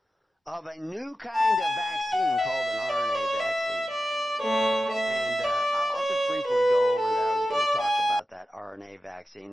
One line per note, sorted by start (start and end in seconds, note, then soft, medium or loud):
1.35 1.59 A5 medium
1.62 2.13 G#5 medium
2.12 2.38 F#5 medium
2.39 2.89 E5 medium
2.89 3.15 D5 medium
3.14 3.40 C#5 medium
3.40 3.90 E5 medium
3.90 4.40 D5 medium
4.41 4.89 A3 medium
4.41 4.91 C#5 medium
4.91 5.42 E5 medium
5.43 5.94 D5 medium
5.95 6.44 C#5 medium
6.47 6.97 B4 medium
6.98 7.51 A4 medium
7.53 7.79 D5 medium
7.80 8.20 G#5 medium